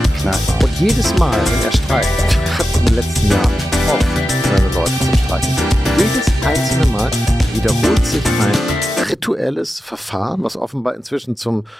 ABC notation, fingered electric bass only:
X:1
M:4/4
L:1/16
Q:"Swing 16ths" 1/4=106
K:Cmix
V:1 name="Fingered electric bass" clef=bass
D,,2 A,,, A,,, z2 A,,, z D,,2 A,,, z D,,2 E,,, E,,, | E,,2 E,,, E,,, E,,2 E,,, z E,,2 E,,, z E,,2 C, C, | C,,2 C, C, C,,2 C, z C,,2 C, z C,,2 C, C, | B,,,2 B,, B,, B,,,2 B,, z B,,,2 B,,2 z4 |]